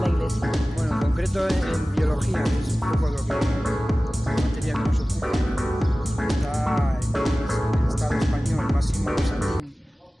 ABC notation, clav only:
X:1
M:4/4
L:1/16
Q:"Swing 16ths" 1/4=125
K:A
V:1 name="Clav"
[A,B,CEG]2 z [A,B,CEG] z3 [A,B,CEA] z4 [A,B,DF=G] [A,B,DFG] z2 | [A,B,CEG]2 z [A,B,CEG] z3 [F,A,CEA] z3 [F,A,CEG] [F,A,CEG]2 [A,B,CEG]2 | [A,B,CEG]2 z [A,B,CEG] z3 [A,B,CEA] z3 [A,B,DF=G] [A,B,DFG]2 [A,B,DFG]2 | [A,B,CEG]2 z [A,B,CEG] z3 [F,A,CEA] z3 [F,A,CEG] [F,A,CEG]2 [A,B,CEG]2 |
[A,B,CEG]2 z [A,B,CEG] z3 [A,B,CEA] z3 [A,B,DF=G] [A,B,DFG]2 [A,B,DFG]2 |]